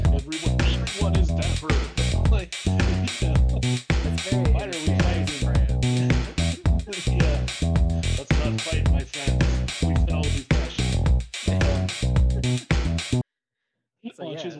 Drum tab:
HH |xxoxxxoxxxoxxxox|xxoxxxoxxxoxxxox|xxoxxxoxxxoxxxox|xxoxxxoxxxoxxxox|
SD |----o-------o---|----o-------o---|----o-------o---|----o-------o---|
BD |o---o---o---o---|o---o---o---o---|o---o---o---o---|o---o---o---o---|

HH |xxoxxxoxxxoxxxox|xxoxxxoxxxoxxxox|
SD |----o-------o---|----o-------o---|
BD |o---o---o---o---|o---o---o---o---|